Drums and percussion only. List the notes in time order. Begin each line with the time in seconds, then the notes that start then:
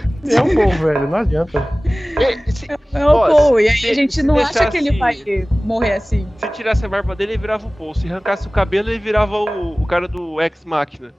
0.04 bombo low
0.50 bombo low
0.65 bombo low
0.95 bombo rim
1.26 bombo low
1.56 bombo rim, bombo low
1.71 bombo low
1.86 bombo low
2.17 bombo rim, bombo low
2.47 bombo low
2.93 bombo low
3.08 bombo low
3.38 bombo rim, bombo low
3.69 bombo low
4.14 bombo low
4.29 bombo low
4.60 bombo rim, bombo low
4.90 bombo low
5.36 bombo low
5.51 bombo low
5.82 bombo rim, bombo low
6.12 bombo low
6.43 bombo rim
6.73 bombo low
7.04 bombo low
7.35 bombo low
7.65 bombo low
7.96 bombo low
8.26 bombo rim
8.41 bombo low
8.56 bombo low
8.86 bombo low
9.16 bombo low
9.47 bombo rim
9.62 bombo low
9.77 bombo low
10.09 bombo low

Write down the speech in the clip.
É um bom, velho, não adianta. E se, É o Ó, Paul, e aí se- a gente se não acha que ele vai morrer assim. se tirasse a barba dele, ele virava o povo. Se arrancasse o cabelo, ele virava o, o cara do Ex-Máquina.